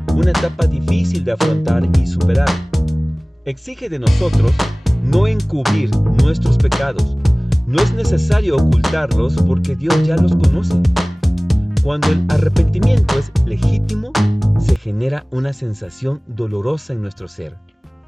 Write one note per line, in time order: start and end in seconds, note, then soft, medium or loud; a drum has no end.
0.09 0.40 D#2 loud
0.09 closed hi-hat medium
0.23 kick loud
0.23 closed hi-hat soft
0.35 snare loud
0.35 clap loud
0.35 closed hi-hat medium
0.61 0.82 D#2 medium
0.61 kick medium
0.61 closed hi-hat medium
0.88 1.09 F2 loud
0.88 closed hi-hat medium
1.15 closed hi-hat medium
1.41 1.52 D#3 loud
1.41 snare medium
1.41 clap loud
1.41 closed hi-hat loud
1.68 1.79 F2 loud
1.68 closed hi-hat medium
1.82 1.92 E2 medium
1.94 2.15 F2 loud
1.94 kick loud
1.94 closed hi-hat medium
2.21 2.52 F2 loud
2.21 closed hi-hat medium
2.35 kick loud
2.35 closed hi-hat medium
2.47 snare loud
2.47 clap loud
2.47 closed hi-hat medium
2.74 2.95 D#2 loud
2.74 kick medium
2.74 closed hi-hat medium
2.88 closed hi-hat medium
4.07 4.27 G#1 loud
4.07 kick loud
4.07 closed hi-hat medium
4.07 crash loud
4.33 4.65 G#1 loud
4.33 closed hi-hat medium
4.47 kick medium
4.47 closed hi-hat soft
4.60 snare loud
4.60 clap loud
4.60 closed hi-hat medium
4.86 5.07 A#1 loud
4.86 kick medium
4.86 closed hi-hat medium
5.13 5.34 G#1 loud
5.13 closed hi-hat medium
5.40 closed hi-hat medium
5.66 5.77 G#2 loud
5.66 snare loud
5.66 clap loud
5.66 closed hi-hat loud
5.93 6.04 G#1 loud
5.93 closed hi-hat medium
6.07 6.17 A1 medium
6.19 6.40 A#1 loud
6.19 kick loud
6.19 closed hi-hat medium
6.46 6.77 A#1 loud
6.46 closed hi-hat medium
6.60 kick loud
6.60 closed hi-hat medium
6.72 snare loud
6.72 clap loud
6.72 closed hi-hat medium
6.99 7.19 C#2 loud
6.99 kick loud
6.99 closed hi-hat medium
7.25 7.46 A#1 loud
7.25 kick loud
7.25 closed hi-hat medium
7.52 kick medium
7.52 closed hi-hat medium
7.79 7.99 A#1 medium
7.79 snare medium
7.79 clap loud
7.79 closed hi-hat loud
8.05 8.46 D#2 loud
8.05 closed hi-hat medium
8.32 kick loud
8.32 closed hi-hat medium
8.58 8.90 D#2 loud
8.58 closed hi-hat medium
8.72 kick loud
8.72 closed hi-hat soft
8.85 snare loud
8.85 clap loud
8.85 closed hi-hat medium
9.11 9.32 D#2 loud
9.11 kick loud
9.11 closed hi-hat medium
9.38 9.58 F2 loud
9.38 closed hi-hat medium
9.65 closed hi-hat medium
9.91 10.02 D#3 loud
9.91 snare medium
9.91 clap loud
9.91 closed hi-hat loud
10.17 10.28 F2 loud
10.17 closed hi-hat medium
10.32 10.41 E2 medium
10.44 10.65 F2 loud
10.44 kick loud
10.44 closed hi-hat medium
10.71 11.02 F2 loud
10.71 closed hi-hat medium
10.85 kick loud
10.85 closed hi-hat soft
10.97 snare loud
10.97 clap loud
10.97 closed hi-hat medium
11.23 11.44 F2 medium
11.23 kick medium
11.23 closed hi-hat medium
11.38 closed hi-hat medium
11.50 11.71 G#2 loud
11.50 kick loud
11.50 closed hi-hat loud
11.77 kick medium
11.77 closed hi-hat medium
12.03 12.24 F2 medium
12.03 snare medium
12.03 clap loud
12.03 closed hi-hat loud
12.30 12.50 G1 medium
12.30 open hi-hat medium
12.56 12.77 G#1 loud
12.56 kick loud
12.56 closed hi-hat loud
12.83 13.14 G#1 loud
12.83 closed hi-hat medium
12.97 kick loud
12.97 closed hi-hat medium
13.09 snare loud
13.09 clap loud
13.09 closed hi-hat medium
13.36 13.56 A#1 loud
13.36 kick medium
13.36 closed hi-hat medium
13.63 13.83 G#1 loud
13.63 closed hi-hat medium
13.89 closed hi-hat medium
14.16 14.27 G#2 loud
14.16 snare medium
14.16 clap loud
14.16 closed hi-hat loud
14.42 14.53 G#1 medium
14.42 closed hi-hat medium
14.56 14.66 A1 medium
14.69 14.76 A#1 loud
14.69 kick loud
14.69 closed hi-hat medium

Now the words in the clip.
una etapa difícil de afrontar y superar. Exige de nosotros no encubrir nuestros pecados. No es necesario ocultarlos porque Dios ya los conoce. Cuando el arrepentimiento es legítimo, se genera una sensación dolorosa en nuestro ser.